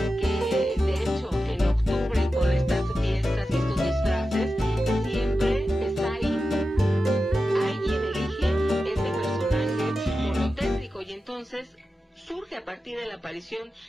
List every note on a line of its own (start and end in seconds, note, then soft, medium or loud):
0.00 0.12 A1 medium
0.00 0.25 G4 medium
0.23 0.66 D#2 medium
0.23 0.41 D#3 medium
0.23 0.41 G3 medium
0.23 0.42 C4 medium
0.23 0.42 G4 medium
0.23 0.42 A4 medium
0.23 0.41 A4 medium
0.41 0.51 A#4 medium
0.51 0.61 D#3 medium
0.51 0.61 G3 loud
0.51 0.61 C4 medium
0.51 0.61 G4 medium
0.51 0.61 A4 medium
0.51 0.70 C5 loud
0.70 0.79 A4 medium
0.77 1.21 D2 medium
0.77 0.96 D3 medium
0.77 0.96 G3 medium
0.77 0.97 C4 medium
0.77 0.96 D4 medium
0.77 0.96 G4 medium
0.77 0.97 G4 medium
0.96 1.76 A4 medium
1.05 1.15 D3 medium
1.05 1.15 G3 medium
1.05 1.15 C4 medium
1.05 1.16 D4 medium
1.05 1.16 G4 medium
1.32 1.55 A#1 medium
1.32 1.50 D3 medium
1.32 1.50 G3 medium
1.32 1.50 C4 medium
1.32 1.51 D4 medium
1.32 1.51 G4 medium
1.59 1.82 A1 medium
1.59 1.69 D3 medium
1.59 1.70 G3 medium
1.59 1.70 C4 medium
1.59 1.70 D4 medium
1.59 1.70 G4 medium
1.86 2.08 G1 medium
1.86 2.05 D3 medium
1.86 2.05 F3 medium
1.86 2.05 A#3 medium
1.86 2.05 D4 medium
1.86 2.06 G4 medium
2.13 2.37 D2 medium
2.13 2.24 D3 medium
2.13 2.25 F3 medium
2.13 2.25 A#3 medium
2.13 2.25 D4 medium
2.13 2.25 G4 medium
2.13 2.22 A#4 medium
2.32 2.67 C5 medium
2.41 2.64 C2 medium
2.41 2.59 D3 medium
2.41 2.60 F3 medium
2.41 2.60 A#3 medium
2.41 2.60 D4 medium
2.41 2.60 G4 medium
2.67 2.91 A#1 medium
2.67 2.79 D3 medium
2.67 2.79 F3 medium
2.67 2.79 A#3 medium
2.67 2.79 D4 loud
2.67 2.79 G4 medium
2.67 2.95 D5 medium
2.95 3.39 A1 medium
2.95 3.14 E3 medium
2.95 3.14 G3 medium
2.95 3.14 C#4 medium
2.95 3.14 E4 medium
2.95 3.14 A4 medium
3.23 3.33 E3 medium
3.23 3.33 G3 medium
3.23 3.34 C#4 medium
3.23 3.34 E4 medium
3.23 3.34 A4 medium
3.23 3.49 B4 medium
3.49 3.73 B1 medium
3.49 3.69 E3 medium
3.49 3.69 G3 medium
3.49 3.69 C#4 medium
3.49 3.69 E4 medium
3.49 3.69 A4 medium
3.53 3.77 C#5 medium
3.76 4.00 C#2 medium
3.76 3.87 E3 medium
3.76 3.87 G3 medium
3.76 3.88 C#4 medium
3.76 3.88 E4 medium
3.76 3.88 A4 medium
3.76 4.04 E5 medium
4.04 4.48 D2 medium
4.04 4.23 D3 medium
4.04 4.23 A3 medium
4.04 4.23 C4 medium
4.04 4.24 F#4 medium
4.04 4.24 A4 medium
4.31 4.42 D3 medium
4.31 4.42 A3 medium
4.31 4.42 C4 medium
4.31 4.42 F#4 medium
4.31 4.61 G4 medium
4.31 4.42 A4 medium
4.58 5.02 A1 medium
4.58 4.77 D3 medium
4.58 4.77 A3 medium
4.58 4.78 C4 medium
4.58 4.77 F#4 medium
4.58 4.78 A4 medium
4.58 4.75 A4 loud
4.77 4.88 C5 medium
4.86 4.96 D3 medium
4.86 4.96 A3 medium
4.86 4.96 C4 medium
4.86 4.97 F#4 medium
4.86 4.97 A4 loud
4.86 5.03 A4 medium
5.04 5.93 G4 medium
5.13 5.57 G1 medium
5.13 5.32 D3 medium
5.13 5.32 F3 medium
5.13 5.32 A#3 medium
5.13 5.32 D4 medium
5.13 5.32 G4 medium
5.40 5.51 D3 medium
5.40 5.51 F3 medium
5.40 5.51 A#3 loud
5.40 5.51 D4 medium
5.40 5.51 G4 medium
5.67 6.11 D2 medium
5.67 5.87 D3 medium
5.67 5.87 F3 medium
5.67 5.87 A#3 medium
5.67 5.87 D4 medium
5.67 5.87 G4 medium
5.96 6.06 D3 medium
5.96 6.06 F3 medium
5.96 6.07 A#3 medium
5.96 6.06 D4 medium
5.96 6.07 G4 loud
6.22 6.66 D#2 medium
6.22 6.37 D#3 medium
6.22 6.38 G3 medium
6.22 6.37 A#3 medium
6.22 6.38 D4 medium
6.22 6.79 D#4 medium
6.22 6.37 G4 medium
6.39 6.50 A#3 soft
6.39 6.51 D4 soft
6.39 6.50 G4 soft
6.50 6.60 D#3 medium
6.50 6.61 G3 medium
6.50 6.61 A#3 medium
6.50 6.61 D4 medium
6.50 6.61 G4 medium
6.50 6.79 G4 medium
6.77 7.21 G2 medium
6.77 6.96 D3 medium
6.77 6.97 F3 medium
6.77 6.97 A#3 medium
6.77 6.97 D4 medium
6.77 7.33 F4 medium
6.77 6.97 G4 medium
6.77 7.06 A4 medium
7.05 7.15 D3 medium
7.05 7.16 F3 medium
7.05 7.16 A#3 medium
7.05 7.16 D4 medium
7.05 7.16 G4 medium
7.05 7.33 C5 medium
7.32 7.76 A2 medium
7.32 7.48 D#3 medium
7.32 7.48 G3 medium
7.32 7.48 C4 medium
7.32 7.87 G4 loud
7.32 7.48 G4 medium
7.32 7.51 A4 medium
7.32 7.47 A4 medium
7.48 7.60 C4 soft
7.48 7.60 G4 soft
7.48 7.76 G4 medium
7.48 7.59 A4 medium
7.60 7.70 D#3 medium
7.60 7.70 G3 medium
7.60 7.71 C4 medium
7.60 7.71 G4 medium
7.60 7.71 A4 medium
7.86 8.30 D2 medium
7.86 8.06 D3 medium
7.86 8.06 A3 medium
7.86 8.06 C4 medium
7.86 8.06 F#4 medium
7.86 8.15 A4 loud
7.86 8.06 A4 medium
8.13 8.25 D3 medium
8.13 8.25 A3 medium
8.13 8.25 C4 medium
8.13 8.32 F#4 medium
8.13 8.25 F#4 medium
8.13 8.25 A4 medium
8.30 8.41 A4 medium
8.42 8.86 D#2 medium
8.42 8.57 D#3 medium
8.42 8.57 G3 medium
8.42 8.57 A#3 medium
8.42 8.57 D4 medium
8.42 8.98 G4 medium
8.42 8.56 G4 medium
8.57 8.68 A#3 soft
8.57 8.69 D4 medium
8.57 8.69 G4 medium
8.68 8.79 D#3 medium
8.68 8.79 G3 medium
8.68 8.79 A#3 medium
8.68 8.80 D4 medium
8.68 8.98 F4 medium
8.68 8.80 G4 medium
8.95 9.40 G2 medium
8.95 9.14 D3 medium
8.95 9.15 F3 medium
8.95 9.15 A#3 medium
8.95 9.15 D4 medium
8.95 9.51 F4 medium
8.95 9.15 G4 medium
8.95 9.13 A4 medium
9.14 9.38 A#4 medium
9.23 9.34 D3 medium
9.23 9.34 F3 medium
9.23 9.34 A#3 medium
9.23 9.34 D4 medium
9.23 9.34 G4 loud
9.40 9.68 C5 medium
9.50 9.95 A2 medium
9.50 9.66 D#3 medium
9.50 9.66 G3 medium
9.50 9.66 C4 medium
9.50 10.07 D#4 medium
9.50 9.66 G4 medium
9.50 9.65 A4 medium
9.66 9.78 C4 soft
9.66 9.78 G4 soft
9.66 9.78 A4 medium
9.66 9.95 D5 medium
9.79 9.89 D#3 medium
9.79 9.89 G3 medium
9.79 9.89 C4 medium
9.79 9.89 G4 medium
9.79 9.90 A4 medium
9.96 10.46 D#5 medium
10.06 10.50 D2 medium
10.06 10.24 D3 medium
10.06 10.25 A3 medium
10.06 10.49 C4 medium
10.06 10.25 C4 medium
10.06 10.25 F#4 medium
10.06 10.25 A4 medium
10.34 10.44 D3 medium
10.34 10.44 A3 medium
10.34 10.44 C4 medium
10.34 10.45 F#4 medium
10.34 10.45 A4 medium
10.61 10.75 G1 medium
10.61 10.73 G2 medium
10.61 10.74 D3 medium
10.61 10.74 F3 medium
10.61 10.75 A#3 medium
10.61 10.74 A#3 medium
10.61 10.74 D4 medium
10.61 10.75 G4 medium
10.61 10.77 G5 medium